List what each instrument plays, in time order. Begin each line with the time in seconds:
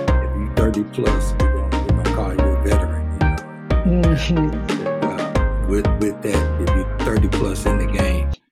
0.08 analog synth bass C2, pipe organ C3 G3 A#3 D#4, synth pluck C4 D#4 A#4, steel pan C5, kick, closed hi-hat
0.57 analog synth bass C2, synth pluck C4 D#4 A#4, steel pan D#5, kick
0.74 cross-stick, closed hi-hat
1.06 analog synth bass G1, synth pluck C4 D#4 A#4, steel pan C5, cross-stick, snare, low bongo
1.40 analog synth bass C2, steel pan C5, kick, closed hi-hat
1.72 synth pluck C4 D#4 A#4, snare
1.89 analog synth bass A#1, kick, high bongo
2.05 steel pan A#4, cross-stick, snare, closed hi-hat, high bongo
2.38 analog synth bass C2, synth pluck C4 D#4 A#4, steel pan C#5, high bongo, low bongo
2.71 analog synth bass D#2, pipe organ D#3 G3 G4, synth pluck D#4 G4 A#4, steel pan D#5, kick, closed hi-hat
3.21 analog synth bass D#2, synth pluck D#4 G4 A#4, steel pan G5, kick
3.38 cross-stick, closed hi-hat
3.70 analog synth bass A#1, synth pluck D#4 G4 A#4, steel pan D#5, kick, low bongo
4.03 steel pan D#5, kick, closed hi-hat
4.36 synth pluck D#4 G4 A#4
4.53 high bongo
4.69 cross-stick, snare, closed hi-hat, high bongo
4.86 steel pan C#5
5.02 synth pluck D#4 G4 A#4, high bongo, low bongo
5.19 steel pan D#5, snare
5.35 analog synth bass G#1, pipe organ C3 G#3 D#4, synth pluck C4 G#4 A#4, steel pan C5, kick, closed hi-hat
5.85 analog synth bass G#1, synth pluck C4 G#4 A#4, steel pan D#5, kick
6.01 cross-stick, closed hi-hat
6.34 analog synth bass D#2, synth pluck C4 G#4 A#4, steel pan C5, cross-stick, snare, low bongo
6.67 analog synth bass G#1, steel pan C5, kick, closed hi-hat
7.00 synth pluck C4 G#4 A#4, snare
7.16 analog synth bass G1, kick, high bongo
7.33 steel pan A#4, cross-stick, snare, closed hi-hat, high bongo
7.66 analog synth bass G#1, synth pluck C4 G#4 A#4, steel pan C5, high bongo, low bongo
7.99 analog synth bass C#2, pipe organ C#3 F3 F4, synth pluck C#4 F4 G#4, steel pan C#5, kick, closed hi-hat